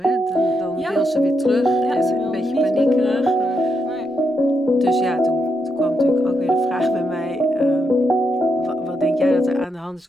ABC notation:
X:1
M:4/4
L:1/16
Q:1/4=149
K:B
V:1 name="Kalimba"
[Ff]3 [Ee]6 [Dd]2 [Cc]3 [B,B]2 | [Ff]3 [Ee]6 [Dd]2 [Cc] [B,B]4 | [Ff]3 [Ee]6 [Dd]2 [Cc]3 [B,B]2 | [Ff]3 [Ee]6 [Dd]2 [Cc] [B,B]4 |
[Ff]3 [Ee]6 [Dd]2 [Cc]3 [B,B]2 | [Ff]3 [Ee]6 [Dd]2 [Cc] [B,B]4 |]